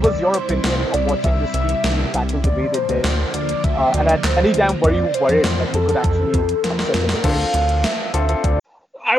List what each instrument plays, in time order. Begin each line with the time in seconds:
Already playing: analog synth bass C2, string machine C3 G3 E4
0.04 soft synth lead D5, kick, closed hi-hat
0.34 soft synth lead C5, closed hi-hat
0.49 analog synth bass C2, closed hi-hat
0.64 analog synth bass C2, snare, closed hi-hat
0.94 analog synth bass C2, soft synth lead D5, closed hi-hat
1.09 closed hi-hat
1.24 analog synth bass C2, soft synth lead E5, kick, closed hi-hat
1.54 analog synth bass C2, soft synth lead E5, closed hi-hat
1.69 closed hi-hat
1.84 analog synth bass C2, snare, closed hi-hat
2.14 analog synth bass C2, closed hi-hat
2.29 closed hi-hat
2.44 analog synth bass D2, string machine D3 F3 A#3, soft synth lead D5, kick, closed hi-hat
2.74 soft synth lead C5, closed hi-hat
2.89 analog synth bass D2, closed hi-hat
3.04 analog synth bass D2, snare, closed hi-hat
3.34 analog synth bass D2, soft synth lead D5, closed hi-hat
3.49 closed hi-hat
3.64 analog synth bass D2, soft synth lead E5, kick, closed hi-hat
3.94 analog synth bass D2, soft synth lead D5, closed hi-hat
4.09 closed hi-hat
4.24 analog synth bass D2, soft synth lead C5, snare, clap, closed hi-hat
4.54 analog synth bass D2, closed hi-hat
4.69 closed hi-hat
4.84 analog synth bass F2, string machine E3 C4, soft synth lead D5, kick, closed hi-hat
5.14 soft synth lead C5, closed hi-hat
5.29 analog synth bass F2, closed hi-hat
5.44 analog synth bass F2, snare, closed hi-hat
5.74 analog synth bass F2, soft synth lead A4, closed hi-hat
5.89 closed hi-hat
6.04 analog synth bass F2, kick, closed hi-hat
6.34 analog synth bass F2, kick, closed hi-hat
6.49 closed hi-hat
6.64 analog synth bass F2, soft synth lead A#4, snare, closed hi-hat
6.79 snare
6.94 analog synth bass F2, snare, closed hi-hat
7.09 snare, closed hi-hat
7.24 analog synth bass D2, grand piano C4 D4 F4 A4, soft synth lead F5, kick, closed hi-hat, crash
7.54 analog synth bass D2, closed hi-hat
7.69 closed hi-hat
7.84 soft synth lead E5, snare, closed hi-hat
8.14 analog synth bass D2, grand piano C4 D4 F4 A4, closed hi-hat
8.29 grand piano C4 D4 F4 A4, closed hi-hat
8.44 analog synth bass D2, soft synth lead D5, kick, closed hi-hat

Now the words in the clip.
was your opinion of watching this Heat team battle the way they did? Uh, and at any time, were you worried that they could actually upset the Lakers? I